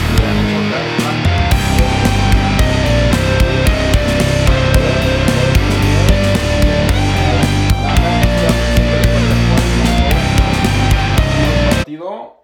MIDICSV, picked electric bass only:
0, 0, Header, 1, 2, 480
1, 0, Start_track
1, 0, Key_signature, -3, "minor"
1, 0, Tempo, 536673
1, 1359, Time_signature, 4, 2, 24, 8
1, 10591, End_track
2, 0, Start_track
2, 0, Title_t, "Picked electric bass"
2, 0, Program_c, 0, 34
2, 0, Note_on_c, 0, 27, 89
2, 139, Note_off_c, 0, 27, 0
2, 156, Note_on_c, 0, 32, 104
2, 380, Note_off_c, 0, 32, 0
2, 1356, Note_on_c, 0, 24, 97
2, 1580, Note_off_c, 0, 24, 0
2, 1593, Note_on_c, 0, 24, 93
2, 1819, Note_off_c, 0, 24, 0
2, 1831, Note_on_c, 0, 31, 100
2, 2281, Note_off_c, 0, 31, 0
2, 2319, Note_on_c, 0, 24, 100
2, 2542, Note_off_c, 0, 24, 0
2, 2561, Note_on_c, 0, 34, 96
2, 2784, Note_off_c, 0, 34, 0
2, 2801, Note_on_c, 0, 24, 92
2, 3024, Note_off_c, 0, 24, 0
2, 3040, Note_on_c, 0, 24, 113
2, 3263, Note_off_c, 0, 24, 0
2, 3282, Note_on_c, 0, 24, 104
2, 3727, Note_off_c, 0, 24, 0
2, 3764, Note_on_c, 0, 24, 101
2, 3986, Note_off_c, 0, 24, 0
2, 4003, Note_on_c, 0, 24, 101
2, 4225, Note_off_c, 0, 24, 0
2, 4241, Note_on_c, 0, 24, 94
2, 4464, Note_off_c, 0, 24, 0
2, 4485, Note_on_c, 0, 24, 93
2, 4706, Note_off_c, 0, 24, 0
2, 4721, Note_on_c, 0, 24, 84
2, 4944, Note_off_c, 0, 24, 0
2, 4964, Note_on_c, 0, 31, 113
2, 5185, Note_off_c, 0, 31, 0
2, 5200, Note_on_c, 0, 31, 103
2, 5423, Note_off_c, 0, 31, 0
2, 5446, Note_on_c, 0, 31, 96
2, 5666, Note_off_c, 0, 31, 0
2, 5681, Note_on_c, 0, 26, 104
2, 6126, Note_off_c, 0, 26, 0
2, 6163, Note_on_c, 0, 31, 91
2, 6385, Note_off_c, 0, 31, 0
2, 6401, Note_on_c, 0, 29, 94
2, 6623, Note_off_c, 0, 29, 0
2, 6636, Note_on_c, 0, 31, 89
2, 6860, Note_off_c, 0, 31, 0
2, 6883, Note_on_c, 0, 31, 110
2, 7126, Note_off_c, 0, 31, 0
2, 7126, Note_on_c, 0, 34, 106
2, 7567, Note_off_c, 0, 34, 0
2, 7595, Note_on_c, 0, 34, 95
2, 7819, Note_off_c, 0, 34, 0
2, 7843, Note_on_c, 0, 34, 97
2, 8063, Note_off_c, 0, 34, 0
2, 8083, Note_on_c, 0, 34, 96
2, 8303, Note_off_c, 0, 34, 0
2, 8322, Note_on_c, 0, 34, 87
2, 8542, Note_off_c, 0, 34, 0
2, 8563, Note_on_c, 0, 34, 95
2, 9004, Note_off_c, 0, 34, 0
2, 9045, Note_on_c, 0, 24, 100
2, 9263, Note_off_c, 0, 24, 0
2, 9283, Note_on_c, 0, 24, 93
2, 9501, Note_off_c, 0, 24, 0
2, 9510, Note_on_c, 0, 31, 99
2, 9956, Note_off_c, 0, 31, 0
2, 9997, Note_on_c, 0, 24, 94
2, 10217, Note_off_c, 0, 24, 0
2, 10233, Note_on_c, 0, 34, 96
2, 10454, Note_off_c, 0, 34, 0
2, 10472, Note_on_c, 0, 24, 97
2, 10591, Note_off_c, 0, 24, 0
2, 10591, End_track
0, 0, End_of_file